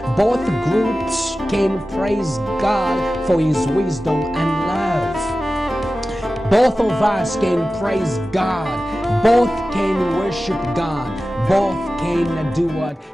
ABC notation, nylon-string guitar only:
X:1
M:4/4
L:1/16
Q:1/4=112
K:Gdor
V:1 name="Nylon-string guitar"
z2 [CFG]2 z [CFG] [CFG]2 z2 [CEG] [CEG]2 z [CEA]2 | z2 [CFA]2 z [CFA] [CFA]2 z2 [CFA] [CFG]2 z [CFA]2 | z2 [B,DG]2 z [B,DG] [B,DG]2 z2 [B,DG] [B,DG]2 z [B,DG]2 | z2 [A,CE]2 z [A,CE] [A,CE]2 z2 [A,CE] [A,CE]2 z [A,CE]2 |
z2 [B,DF]2 z [B,DF] [B,DF]2 z2 [B,DF] [B,DE]2 z [B,DF]2 | z2 [G,CE]2 z [G,CE] [G,CE]2 z2 [G,CE] [G,CE]2 z [G,CE]2 |]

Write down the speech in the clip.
Both groups can praise God for his wisdom and love. Both of us can praise God. Both can worship God. Both can do what?